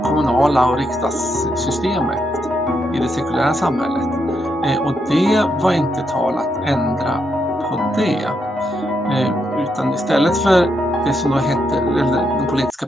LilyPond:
<<
  \new Staff \with { instrumentName = "Upright piano" } { \time 4/4 \key dis \phrygian \tempo 4 = 95 << { ais''8 r2. r8 | cis'''8 r2. r8 | ais''8 r2. r8 | b''8 r2. r8 |
ais''8 r2. r8 | } \\ { r16 <dis'' ais''>16 gis'16 <dis'' ais''>16 gis''16 <dis'' ais''>16 gis'16 <dis'' ais''>16 ais''16 <dis'' ais''>16 gis'16 <dis'' ais''>16 gis''16 <dis'' ais''>16 gis'16 <dis'' ais''>16 | r16 <cis'' cis'''>16 gis'16 <cis'' cis'''>16 gis''16 <cis'' cis'''>16 gis'16 <cis'' cis'''>16 cis'''16 <cis'' cis'''>16 gis'16 <cis'' cis'''>16 gis''16 <cis'' cis'''>16 gis'16 <cis'' cis'''>16 | r16 <dis'' ais''>16 fis'16 <dis'' ais''>16 fis''16 <dis'' ais''>16 fis'16 <dis'' ais''>16 ais''16 <dis'' ais''>16 fis'16 <dis'' ais''>16 fis''16 <dis'' ais''>16 fis'16 <dis'' ais''>16 | r16 <dis'' b''>16 fis'16 <dis'' b''>16 fis''16 <dis'' b''>16 fis'16 <dis'' b''>16 b''16 <dis'' b''>16 fis'16 <dis'' b''>16 fis''16 <dis'' b''>16 fis'16 <dis'' b''>16 |
r16 <dis'' ais''>16 gis'16 <dis'' ais''>16 gis''16 <dis'' ais''>16 gis'16 <dis'' ais''>16 ais''16 <dis'' ais''>16 gis'16 <dis'' ais''>16 gis''16 <dis'' ais''>16 gis'16 <dis'' ais''>16 | } >> }
  \new Staff \with { instrumentName = "Upright piano" } { \clef bass \time 4/4 \key dis \phrygian \tuplet 3/2 { dis,8 ais,4 r4 dis'8 dis,8 ais,4 r4 dis'8 } | \tuplet 3/2 { e,8 e4 r4 cis'8 e,8 e4 r4 cis'8 } | \tuplet 3/2 { fis,8 cis4 r4 dis'8 fis,8 cis4 r4 dis'8 } | \tuplet 3/2 { gis,8 dis4 r4 dis'8 gis,8 dis4 r4 dis'8 } |
\tuplet 3/2 { dis,8 ais,4 r4 dis'8 dis,8 ais,4 r4 dis'8 } | }
>>